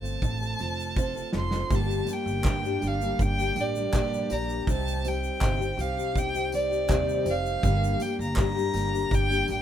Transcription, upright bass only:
0.00 0.16 G1 medium
0.22 0.53 A1 loud
0.60 1.21 F1 medium
1.34 1.64 F1 medium
1.70 2.01 G1 loud
2.26 2.41 G1 medium
2.45 2.75 G2 loud
2.83 3.13 G1 medium
3.19 3.50 G1 medium
3.56 3.86 A1 medium
3.93 4.24 A#1 medium
4.31 4.61 A#1 medium
4.67 5.28 C2 loud
5.41 5.71 G1 medium
5.77 6.85 C2 medium
6.89 7.20 D#2 medium
7.26 7.56 F1 medium
7.63 7.94 G1 loud
8.19 8.34 G1 medium
8.37 8.68 G2 loud
8.74 9.05 G1 medium
9.11 9.42 G1 loud
9.49 9.61 A1 medium

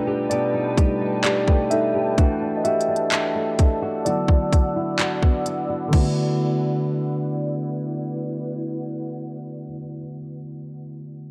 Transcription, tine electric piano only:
0.00 0.78 G3 medium
0.00 0.78 A3 medium
0.00 2.20 D4 medium
0.00 0.79 D#4 medium
0.00 2.20 F4 medium
0.00 1.73 A4 medium
0.00 0.27 B4 medium
0.00 0.30 D5 loud
0.30 1.21 G4 medium
0.30 1.20 D5 medium
0.78 1.20 G3 soft
0.78 1.21 A3 soft
0.78 1.21 D#4 medium
1.24 1.47 G4 medium
1.24 1.45 D5 medium
1.70 2.55 A4 medium
1.70 2.60 E5 loud
2.18 4.02 A3 soft
2.18 4.02 D4 medium
2.18 4.02 F#4 medium
2.57 2.65 D#5 medium
2.64 4.02 G4 medium
2.64 4.09 E5 loud
4.05 5.89 F#3 medium
4.05 5.89 B3 soft
4.05 5.90 E4 medium
4.05 5.43 F#4 medium
4.05 5.42 D5 medium
5.91 9.66 D3 medium
5.91 9.68 A3 medium
5.91 9.70 B3 medium
5.95 9.71 E4 medium
5.95 9.73 F#4 medium

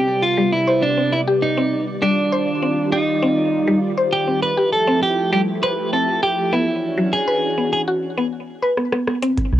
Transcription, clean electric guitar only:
0.00 0.23 G4 medium
0.22 0.50 F4 medium
0.53 0.83 E4 medium
0.83 1.13 D4 medium
1.13 1.21 E4 medium
1.42 1.84 D#4 medium
2.02 2.92 D4 medium
2.92 3.78 D#4 medium
4.13 4.42 G4 medium
4.43 4.72 B4 loud
4.73 5.02 A4 medium
5.03 5.31 G4 medium
5.32 5.41 G4 medium
5.63 5.92 B4 loud
5.93 6.22 A4 medium
6.23 6.53 G4 medium
6.53 7.14 E4 medium
7.13 7.71 G#4 medium
7.73 7.81 G#4 medium

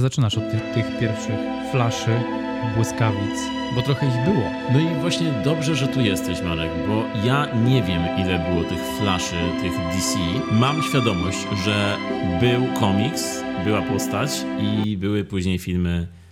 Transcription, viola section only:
0.33 3.96 C4 soft
0.33 3.96 E4 soft
4.00 7.61 C4 soft
4.00 7.60 E4 soft
7.63 11.18 C4 soft
7.63 11.18 E4 soft
11.22 14.72 C4 soft
11.22 14.72 E4 soft
14.75 14.84 C4 soft
14.75 14.84 F4 soft

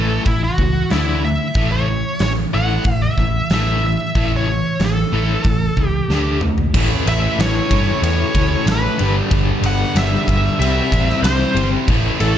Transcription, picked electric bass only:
0.00 0.17 A1 medium
0.26 0.49 A1 medium
0.59 0.82 C#2 medium
0.92 1.37 D2 medium
1.55 2.02 A1 medium
2.21 2.44 A1 medium
2.54 2.77 A1 medium
2.85 3.08 A1 medium
3.18 3.41 A1 medium
3.50 3.96 A1 medium
4.15 4.61 A1 medium
4.80 5.03 A1 medium
5.13 5.35 A1 medium
5.45 5.68 A1 medium
5.77 6.00 C#2 medium
6.09 6.55 D2 medium
6.74 6.94 A1 medium
7.06 7.26 A1 medium
7.39 7.59 A1 medium
7.71 7.91 G2 medium
8.02 8.22 E2 medium
8.35 8.55 D2 medium
8.66 8.87 A1 loud
9.00 9.20 G1 medium
9.31 9.51 G1 medium
9.62 9.83 G1 medium
9.95 10.15 G1 loud
10.28 10.48 G1 medium
10.59 10.79 C2 medium
10.92 11.12 A1 medium
11.23 11.43 C2 loud
11.55 11.75 G1 loud
11.89 12.08 A1 medium
12.21 12.37 A1 medium

